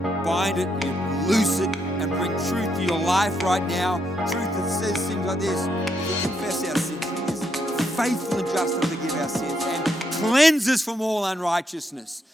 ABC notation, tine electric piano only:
X:1
M:4/4
L:1/8
Q:"Swing 16ths" 1/4=116
K:Bbm
V:1 name="Tine electric piano"
[G,,B,DEA]3 [G,,B,DEA]2 [G,,B,DEA]3 | [G,,B,DEA]3 [G,,B,DEA]2 [G,,B,DEA]3 | [G,,B,DEA]3 [G,,B,DEA]2 [G,,B,DEd]3 | [CDFA]3 [CDFA]2 [CDFA]3 |
[CDFA]3 [CDFA]2 [CDFA]3 |]